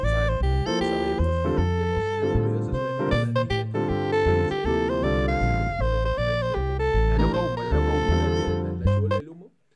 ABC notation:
X:1
M:4/4
L:1/8
Q:"Swing" 1/4=156
K:Bblyd
V:1 name="Soprano saxophone"
d c G A G2 c2 | A4- A z c2 | d c G A G A2 G | A c d f3 c c |
d c G A2 B c B | A4- A z c c |]
V:2 name="Grand piano"
z3 [F,B,EAc]3 z [D,G,CFA] | z3 [D,G,CFA]3 z [D,G,CFB] | z3 [D,G,CFA]3 [D,G,CFA] z | [C,F,B,EG]2 [D,G,CFA]3 z3 |
z4 z [E,A,DGB] z2 | [D,G,CFA]2 [D,G,CFA]3 z3 |]
V:3 name="Upright bass" clef=bass
A,,,2 C,, z D,,2 E,,2 | F,,2 G,,2 A,,2 C,2 | B,,2 A,,2 G,,2 F,, z | D,,2 C,,2 (3B,,, A,,, F,,, A,,,2 |
B,,,2 C,,2 A,,,2 B,,,2 | D,,2 E,,2 F,,2 G,,2 |]